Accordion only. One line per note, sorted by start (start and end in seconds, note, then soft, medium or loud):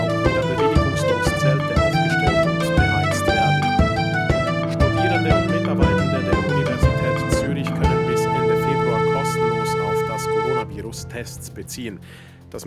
0.08 0.25 D5 loud
0.25 0.41 C5 loud
0.42 0.58 B4 medium
0.58 0.74 A4 loud
0.75 0.99 D5 loud
1.03 1.10 C5 loud
1.09 1.25 B4 medium
1.26 1.58 D5 loud
1.59 1.75 D5 medium
1.77 1.93 E5 loud
1.94 2.09 G5 loud
2.11 2.28 F#5 medium
2.27 2.43 E5 loud
2.46 2.62 D5 loud
2.61 2.77 C5 loud
2.78 3.04 F#5 loud
3.03 3.11 E5 loud
3.12 3.29 D5 medium
3.29 3.60 G5 loud
3.62 3.78 G5 loud
3.80 3.95 E5 loud
3.97 4.14 G5 loud
4.14 4.29 F#5 medium
4.31 4.48 E5 loud
4.46 4.62 D5 loud
4.80 4.97 D5 loud
4.97 5.14 G5 medium
5.13 5.31 F#5 loud
5.30 5.46 E5 loud
5.47 5.63 D5 medium
5.81 5.98 B4 loud
5.99 6.16 E5 medium
6.14 6.32 D5 medium
6.31 6.47 C5 loud
6.50 6.67 B4 medium
6.66 6.82 D5 medium
6.83 7.46 C5 medium
7.83 10.62 A4 medium